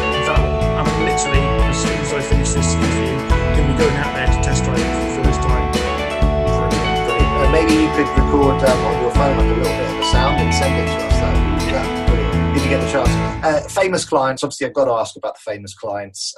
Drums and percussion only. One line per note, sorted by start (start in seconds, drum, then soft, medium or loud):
0.12 closed hi-hat medium
0.24 closed hi-hat medium
0.36 kick loud
0.36 closed hi-hat medium
0.61 closed hi-hat medium
0.85 snare loud
0.85 closed hi-hat medium
1.09 closed hi-hat medium
1.34 kick loud
1.34 closed hi-hat medium
1.59 kick medium
1.59 closed hi-hat medium
1.83 snare loud
1.83 closed hi-hat medium
2.08 closed hi-hat medium
2.20 snare soft
2.20 closed hi-hat medium
2.32 kick medium
2.32 closed hi-hat medium
2.56 closed hi-hat medium
2.81 snare loud
2.81 closed hi-hat medium
3.05 closed hi-hat medium
3.18 closed hi-hat medium
3.30 kick loud
3.30 closed hi-hat medium
3.54 kick medium
3.54 closed hi-hat medium
3.79 snare loud
3.79 closed hi-hat medium
4.03 closed hi-hat medium
4.15 closed hi-hat medium
4.27 kick loud
4.27 closed hi-hat medium
4.52 closed hi-hat medium
4.76 snare loud
4.76 closed hi-hat medium
5.00 closed hi-hat medium
5.24 kick loud
5.24 closed hi-hat medium
5.49 kick medium
5.49 closed hi-hat medium
5.73 snare loud
5.73 closed hi-hat medium
5.73 tambourine medium
5.98 closed hi-hat medium
6.10 closed hi-hat medium
6.22 kick loud
6.22 closed hi-hat medium
6.47 closed hi-hat medium
6.71 snare loud
6.71 closed hi-hat medium
6.71 tambourine medium
6.95 closed hi-hat medium
7.08 closed hi-hat medium
7.20 kick loud
7.20 closed hi-hat medium
7.44 kick medium
7.44 closed hi-hat medium
7.68 snare loud
7.68 closed hi-hat medium
7.68 tambourine medium
7.93 closed hi-hat medium
8.05 closed hi-hat medium
8.17 kick loud
8.17 closed hi-hat medium
8.42 closed hi-hat medium
8.66 snare loud
8.66 closed hi-hat medium
8.66 tambourine loud
8.91 closed hi-hat medium
9.15 kick loud
9.15 closed hi-hat medium
9.40 kick medium
9.40 closed hi-hat medium
9.64 closed hi-hat medium
9.64 tambourine loud
9.89 closed hi-hat medium
10.01 closed hi-hat medium
10.13 kick loud
10.13 closed hi-hat medium
10.38 closed hi-hat medium
10.62 closed hi-hat medium
10.62 tambourine loud
10.87 closed hi-hat medium
10.99 closed hi-hat medium
11.11 kick loud
11.11 closed hi-hat medium
11.35 kick medium
11.35 closed hi-hat medium
11.59 closed hi-hat medium
11.59 tambourine medium
11.83 closed hi-hat medium
11.95 closed hi-hat medium
12.07 kick loud
12.07 closed hi-hat medium
12.32 closed hi-hat medium
12.56 closed hi-hat medium
12.56 tambourine medium
12.81 closed hi-hat medium
13.05 kick loud
13.05 crash medium
13.05 tambourine medium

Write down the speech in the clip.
In fact, I'm literally, as soon as I finish this interview, going to be going out there to test drive it for the first time. Brilliant, brilliant. And maybe you could record um, on your phone like a little bit of the sound and send it to us. That would be yeah. that brilliant if you get the chance. Uh, famous clients, obviously, I've got to ask about the famous clients.